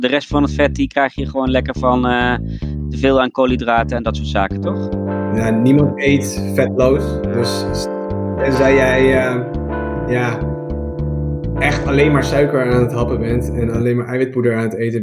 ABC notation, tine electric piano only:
X:1
M:4/4
L:1/16
Q:"Swing 16ths" 1/4=104
K:Ddor
V:1 name="Tine electric piano"
z16 | z16 | [G,DFAc]3 [G,DFAc]12- [G,DFAc] | [G,DFAc]3 [G,DFAc]6- [G,DFAc] [G,DFAc] [G,DFAc] z4 |
[D,DEFB]3 [D,DEFB]12- [D,DEFB] | [D,DEFB]3 [D,DEFB]12- [D,DEFB] |]